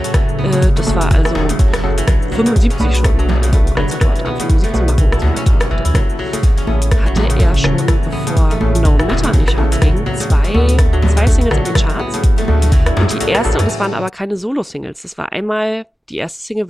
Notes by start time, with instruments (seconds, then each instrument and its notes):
Already playing: ambient pad A2 C#3 F#3 C#4 F#4, kora C#3 F#3 A3 B3 C#4, synth keys C#4 F#4 A4
0.04 kora F#4, closed hi-hat, shaker
0.14 kora E3, synth keys C#4 F#4 A4, kick, cross-stick, closed hi-hat, mid tom, djembe tone, shaker
0.29 shaker
0.38 kora B3, djembe tone
0.53 kora C#3, synth keys C#4 F#4 A4, closed hi-hat, high conga, shaker
0.62 kick, closed hi-hat, djembe tone, shaker
0.76 kora A3, closed hi-hat, djembe slap, shaker
0.87 sub bass F#1, kora C#3, synth keys C#4 F#4 A4, djembe tone, high conga
1.01 closed hi-hat, shaker
1.11 kora E3, kick, closed hi-hat, mid tom, djembe tone, shaker
1.25 synth keys C#4 F#4 G#4, kora E4, cross-stick, shaker
1.35 sub bass E1, djembe slap, djembe tone
1.49 kora C#3, closed hi-hat, high conga, shaker
1.59 sub bass F#1, kora F#3, synth keys C#4 F#4 A4, kick, closed hi-hat, djembe tone, shaker
1.73 cross-stick, closed hi-hat, djembe slap, shaker
1.83 kora C#3, synth keys C#4 F#4 A4, djembe tone
1.98 kora E3, closed hi-hat, shaker
2.07 sub bass B1, ambient pad B2, kora F#3, synth keys D4 F#4 B4, kick, cross-stick, closed hi-hat, mid tom, djembe tone, low conga, shaker
2.22 shaker
2.31 kora F#3, djembe tone
2.46 kora C#3, synth keys D4 F#4 B4, closed hi-hat, high conga, shaker
2.56 kick, closed hi-hat, djembe tone, shaker
2.70 kora C#4, closed hi-hat, djembe slap, shaker
2.80 sub bass B1, kora B3, synth keys D4 F#4 B4, high conga, djembe tone
2.95 closed hi-hat, shaker
3.04 kora A3, kick, cross-stick, closed hi-hat, djembe tone, shaker
3.19 kora F#3, synth keys D4 F#4 A4, shaker
3.28 djembe slap, djembe tone, high conga, low conga
3.43 kora C#3, closed hi-hat, shaker
3.53 kora A3, synth keys D4 F#4 B4, kick, closed hi-hat, djembe tone, shaker
3.67 closed hi-hat, shaker
3.77 sub bass F#1, kora F#3, synth keys D4 F#4 B4, cross-stick, mid tom, djembe tone
3.91 kora F#4, closed hi-hat, shaker
4.01 kora E3, synth keys D4 F#4 B4, ambient pad E4, kick, cross-stick, closed hi-hat, mid tom, djembe tone, shaker
4.16 closed hi-hat, shaker
4.25 kora B3, djembe tone
4.40 kora C#3, synth keys D4 F#4 B4, closed hi-hat, high conga, shaker
4.50 kick, closed hi-hat, djembe tone, shaker
4.64 kora A3, closed hi-hat, djembe slap, shaker
4.74 sub bass B1, kora C#3, synth keys D4 F#4 B4, djembe tone, high conga
4.88 closed hi-hat, shaker
4.98 kora E3, kick, closed hi-hat, mid tom, djembe tone, shaker
5.12 synth keys D4 F#4 A4, kora E4, cross-stick, shaker
5.22 sub bass D2, kora F#3, djembe slap, djembe tone
5.36 kora C#4, closed hi-hat, high conga, shaker
5.46 synth keys D4 F#4 B4, kick, closed hi-hat, djembe tone, shaker
5.60 cross-stick, closed hi-hat, djembe slap, shaker
5.70 sub bass F#1, kora E3, djembe tone
5.85 sub bass D2, kora E4, closed hi-hat, shaker
5.94 sub bass A1, ambient pad A2 C#3 E3 C#4, kora F#3, synth keys C#4 E4 A4, kick, cross-stick, closed hi-hat, mid tom, djembe tone, low conga, shaker
6.10 shaker
6.19 kora F#3, djembe tone
6.33 kora C#3, synth keys C#4 E4 A4, closed hi-hat, high conga, shaker
6.43 kick, closed hi-hat, djembe tone, shaker
6.58 kora C#4, closed hi-hat, djembe slap, shaker
6.67 sub bass A1, kora B3, synth keys C#4 E4 A4, high conga, djembe tone
6.82 closed hi-hat, shaker
6.91 kora A3, kick, cross-stick, closed hi-hat, djembe tone, shaker
7.06 kora F#3, synth keys C#4 E4 F#4, shaker
7.16 djembe slap, djembe tone, high conga, low conga
7.30 kora C#3, closed hi-hat, shaker
7.39 kora A3, synth keys C#4 E4 A4, kick, closed hi-hat, djembe tone, shaker
7.54 closed hi-hat, shaker
7.64 sub bass E1, kora F#3, synth keys C#4 E4 A4, cross-stick, mid tom, djembe tone
7.78 kora F#4, closed hi-hat, shaker
7.88 kora E3, ambient pad B3, synth keys C#4 E4 A4, kick, cross-stick, closed hi-hat, mid tom, djembe tone, shaker
8.03 shaker
8.12 kora B3, djembe tone
8.27 kora C#3, synth keys C#4 E4 A4, closed hi-hat, high conga, shaker
8.37 kick, closed hi-hat, djembe tone, shaker
8.50 kora A3, closed hi-hat, djembe slap, shaker
8.60 sub bass A1, kora C#3, synth keys C#4 E4 A4, djembe tone, high conga
8.75 closed hi-hat, shaker
8.85 kora E3, kick, closed hi-hat, mid tom, djembe tone, shaker
8.99 synth keys C#4 E4 F#4, kora E4, cross-stick, shaker
9.09 sub bass E1, djembe slap, djembe tone
9.24 kora C#3, closed hi-hat, high conga, shaker
9.33 sub bass A1, kora F#3, synth keys C#4 E4 A4, kick, closed hi-hat, djembe tone, shaker
9.48 cross-stick, closed hi-hat, djembe slap, shaker
9.58 kora C#3, synth keys C#4 E4 A4, djembe tone
9.72 kora E3, closed hi-hat, shaker
9.82 sub bass D2, kora F#3, ambient pad F#3 F#4, synth keys D4 F#4 A4, kick, cross-stick, closed hi-hat, mid tom, djembe tone, low conga, shaker
9.96 shaker
10.06 kora F#3, djembe tone
10.20 kora C#3, synth keys D4 F#4 A4, closed hi-hat, high conga, shaker
10.30 kick, closed hi-hat, djembe tone, shaker
10.44 kora C#4, closed hi-hat, djembe slap, shaker
10.54 sub bass D2, kora B3, synth keys D4 F#4 A4, djembe tone, high conga
10.69 closed hi-hat, shaker
10.79 kora A3, kick, cross-stick, closed hi-hat, djembe tone, shaker
10.93 kora F#3, synth keys D4 F#4 A4, shaker
11.02 djembe slap, djembe tone, high conga, low conga
11.17 kora C#3, closed hi-hat, shaker
11.27 kora A3, synth keys D4 F#4 A4, kick, closed hi-hat, djembe tone, shaker
11.41 closed hi-hat, shaker
11.51 sub bass A1, kora F#3, synth keys D4 F#4 A4, cross-stick, mid tom, djembe tone
11.65 kora F#4, closed hi-hat, shaker
11.75 kora E3, synth keys D4 F#4 A4, ambient pad E4, kick, cross-stick, closed hi-hat, mid tom, djembe tone, low conga, shaker
11.90 closed hi-hat, shaker
11.99 kora B3, djembe tone
12.14 kora C#3, synth keys D4 F#4 A4, closed hi-hat, high conga, shaker
12.24 kick, closed hi-hat, djembe tone, shaker
12.38 kora A3, closed hi-hat, djembe slap, shaker
12.48 sub bass D2, kora C#3, synth keys D4 F#4 A4, djembe tone, high conga
12.62 closed hi-hat, low conga, shaker
12.72 kora E3, kick, closed hi-hat, mid tom, djembe tone, shaker
12.86 synth keys D4 F#4 A4, kora E4, cross-stick, closed hi-hat, shaker
12.96 sub bass F#2, djembe slap, djembe tone
13.11 kora C#3, closed hi-hat, high conga, shaker
13.20 kora F#3, synth keys D4 F#4 A4, closed hi-hat, djembe tone, shaker
13.35 cross-stick, closed hi-hat, djembe slap, shaker
13.45 sub bass A1, kora C#3, synth keys D4 F#4 A4, djembe tone
13.59 sub bass F#2, kora E3, closed hi-hat, djembe slap, shaker
13.69 ambient pad C#3 F#3 A3 F#4 A4, synth keys C#4 F#4 A4, crash, shaker
13.84 shaker
14.07 synth keys C#4 F#4 A4